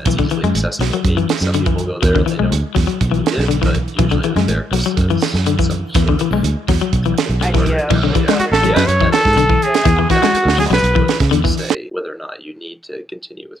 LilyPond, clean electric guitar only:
\new Staff \with { instrumentName = "Clean electric guitar" } { \clef bass \time 4/4 \key b \dorian \tempo 4 = 123 e16 d16 e16 gis8 r16 fis16 fis8 e8 r16 d16 e8 r16 | r16 d16 e16 gis8 r16 fis16 fis8 e8 r16 d16 e8 r16 | e16 d16 e16 gis8 r16 fis16 fis8 e8 r16 d16 e8 r16 | e16 d16 e16 gis8 r16 fis16 fis8 e8 r8 e8 r16 |
e16 d16 e16 gis8 r16 fis16 fis8 e8 r16 d16 e8 r16 | e16 e16 e16 gis8 r16 fis16 fis8 e8 r16 d16 e8 r16 | }